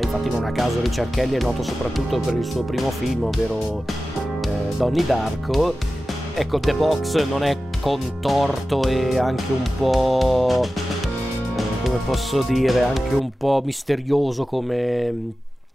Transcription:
<<
  \new Staff \with { instrumentName = "Analog synth pad" } { \time 4/4 \key bes \dorian \tempo 4 = 109 r1 | r1 | r1 | r1 |
r1 | <bes' f'' des'''>2.~ <bes' f'' des'''>8 <g' e'' c'''>8 | }
  \new Staff \with { instrumentName = "Grand piano" } { \time 4/4 \key bes \dorian <ees bes des' aes'>2~ <ees bes des' aes'>8 <ees bes des' g'>4 <ees aes c' g'>8~ | <ees aes c' g'>2.~ <ees aes c' g'>8 <ees aes c' g'>8~ | <ees aes c' g'>2.~ <ees aes c' g'>8 r8 | <des aes c' f'>1 |
<des aes c' aes'>1 | <f bes des' bes'>2.~ <f bes des' bes'>8 <g c' e' c''>8 | }
  \new Staff \with { instrumentName = "Fingered electric bass" } { \clef bass \time 4/4 \key bes \dorian ees,8 ees,8 ees,8 ees,8. r16 ees,8 ees,8 ees,8~ | ees,8 ees,8 ees,8 ees,8. r16 ees,8 ees,8 ees,8 | ees,8 ees,8 ees,8 ees,8. r16 ees,8 ees,8 ees,8 | f,8 f,8 f,8 f,8. r16 f,8 f,8 f,8 |
f,8 f,8 f,8 f,8. r16 f,8 f,8 f,8 | bes,,8 bes,,8 bes,,8 bes,,8. r16 bes,,8 bes,,8 c,8 | }
  \new DrumStaff \with { instrumentName = "Drums" } \drummode { \time 4/4 <hh bd>8 hh8 <hh sn>8 <hh bd>8 <hh bd>8 <hh bd>8 <hh sn>8 <hh bd>8 | hh8 hh8 <hh sn>8 hh8 <hh bd>8 hh8 <hh sn>8 hh8 | <hh bd>8 hh8 <hh sn>8 hh8 <hh bd>8 <hh bd>8 <hh sn>8 hh8 | <hh bd>8 hh8 <hh sn>8 hh8 <hh bd>8 hh8 <hh sn>8 hh8 |
<hh bd>8 hh8 <hh sn>8 <hh bd>8 <hh bd>8 <hh bd>8 sn16 sn16 sn16 sn16 | <cymc bd>16 hh16 hh16 hh16 sn16 hh16 <hh bd>16 hh16 <hh bd>16 hh16 hh16 hh16 sn16 hh16 <hh bd>16 hh16 | }
>>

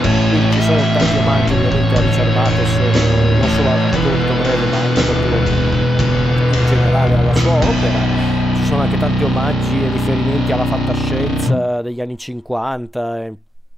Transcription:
<<
  \new Staff \with { instrumentName = "Lead electric guitar" } { \time 4/4 \key b \minor \tempo 4 = 57 cis''8 e''4 cis''8 cis''2 | b'2. r4 | r1 | }
  \new Staff \with { instrumentName = "Distorted electric guitar" } { \clef bass \time 4/4 \key b \minor <a, e a>2.~ <a, e a>8 <a, e a>8 | <e, b, e>2.~ <e, b, e>8 <b,, fis, b,>8~ | <b,, fis, b,>1 | }
  \new Staff \with { instrumentName = "Distorted electric guitar" } { \clef bass \time 4/4 \key b \minor <a, e a>2.~ <a, e a>8 <a, e a>8 | <e, b, e>2.~ <e, b, e>8 <b,, fis, b,>8~ | <b,, fis, b,>1 | }
  \new Staff \with { instrumentName = "Fingered electric bass" } { \clef bass \time 4/4 \key b \minor a,,4 e,,4 g,,8 e,,8 d,,4 | gis,,4 d,,4 fis,,8 d,,8 cis,,8 b,,,8~ | b,,,1 | }
  \new DrumStaff \with { instrumentName = "Drums" } \drummode { \time 4/4 <cymc bd>8 cymr16 sn16 <cymr sn>8 <bd cymr>16 bd16 <bd cymr>8 cymr8 <cymr sn>8 cymr8 | <bd cymr>8 cymr16 sn16 <cymr sn>8 <bd cymr>16 bd16 <bd cymr>8 cymr8 bd16 sn16 <cymc bd>8 | r4 r4 r4 r4 | }
>>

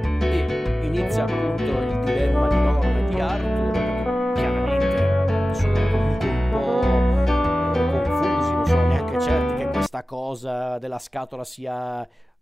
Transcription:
<<
  \new Staff \with { instrumentName = "Trombone" } { \time 4/4 \key d \major \tempo 4 = 97 r4. fis16 a16 e8 a16 b8. cis'16 d'16~ | \key b \minor d'8 b16 g16 fis8 a4 b4 cis'8~ | cis'8 a8 gis8 a8 r8 a16 b8. cis'16 d'16~ | d'8 b16 cis'16 d'4 b8 a16 b8. cis'16 d'16 | }
  \new Staff \with { instrumentName = "Nylon-string guitar" } { \time 4/4 \key d \major << { <a b fis'>16 <a b fis'>8 <a b fis'>8. <a b fis'>8 <a b fis'>16 r16 <a b fis'>8 r16 <a b fis'>8. | \key b \minor <fis a d'>16 r16 <fis a d'>8. <fis a d'>8. <fis a d'>4 <fis a d'>8. <e a cis'>16~ | <e a cis'>8 <e a cis'>8. <e a cis'>8. <fis a dis'>4 <fis a dis'>8. <b d' g'>16~ | <b d' g'>8 <b d' g'>8 r16 <b d' g'>8. <b d' g'>8. r16 <b d' g'>8. <g b e'>16 | } \\ { d4 a,4 d4 a,4 | b,4 fis,4 b,4 fis,4 | fis,4 cis4 b,4 fis,4 | e4 b,4 e4 b,4 | } >> }
  \new Staff \with { instrumentName = "Upright bass" } { \clef bass \time 4/4 \key d \major d,8. d16 a,,8. a,,4 a,,16 a,,8 b,,8 | \key b \minor b,,4 b,,4 b,,8 r8 b,,4 | fis,,4 fis,,4 b,,8 r8 b,,4 | e,4 e,4 e,8 r8 d,4 | }
>>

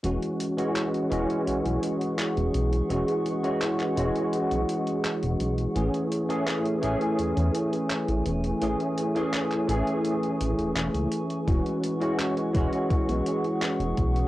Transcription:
<<
  \new Staff \with { instrumentName = "Ambient pad" } { \time 4/4 \key e \major \tempo 4 = 84 << { cis'''1~ | cis'''1 | cis'''1~ | cis'''1~ |
cis'''1 | } \\ { <gis' fis''>1~ | <gis' fis''>1 | <a gis''>1~ | <a gis''>1 |
<gis' fis''>1 | } >> }
  \new Staff \with { instrumentName = "Tine electric piano" } { \time 4/4 \key e \major <e gis cis' fis'>8. <e gis cis' fis'>8. <e gis cis' fis'>2~ <e gis cis' fis'>8 | <e gis cis' fis'>8. <e gis cis' fis'>8. <e gis cis' fis'>2~ <e gis cis' fis'>8 | <e a cis' gis'>8. <e a cis' gis'>8. <e a cis' gis'>2~ <e a cis' gis'>8 | <e a cis' gis'>8. <e a cis' gis'>8. <e a cis' gis'>2~ <e a cis' gis'>8 |
<e gis cis' fis'>8. <e gis cis' fis'>8. <e gis cis' fis'>2~ <e gis cis' fis'>8 | }
  \new Staff \with { instrumentName = "Analog synth bass" } { \clef bass \time 4/4 \key e \major e,,16 r4 r16 e,,16 r16 b,,16 b,,16 r8. e,,16 b,,8 | e,,16 r4 r16 e,,16 r8 b,,16 r8. e,,16 b,,8 | a,,16 r4 r16 a,,16 r16 e,16 e,16 r8. a,,16 e,,8 | a,,16 r4 r16 a,,16 r8. a,,16 e,,16 e,,16 cis,16 r8 |
e,,16 r4 r16 e,,16 r16 b,,16 b,,16 r8. e,,16 b,,8 | }
  \new DrumStaff \with { instrumentName = "Drums" } \drummode { \time 4/4 hh16 hh16 hh16 hh16 <hc hh>16 hh16 hh16 hh16 hh16 hh16 hh16 hh16 <hc hh>16 hh16 hh16 hh16 | hh16 hh16 hh16 hh16 <hc hh>16 <hc hh>16 hh16 hh16 hh16 hh16 hh16 hh16 <hc hh>16 hh16 hh16 hh16 | hh16 hh16 hh16 hh16 <hc hh>16 hh16 hh16 hh16 hh16 hh16 hh16 hh16 <hc hh>16 hh16 hh16 hh16 | hh16 hh16 hh16 hh16 <hc hh>16 <hc hh>16 hh16 hh16 hh16 hh16 hh16 hh16 <hc hh>16 hh16 hh16 hh16 |
<hh bd>16 hh16 hh16 hh16 <hc hh>16 hh16 <hh bd>16 hh16 <hh bd>16 hh16 hh16 hh16 <hc hh>16 hh16 <hh bd>16 hh16 | }
>>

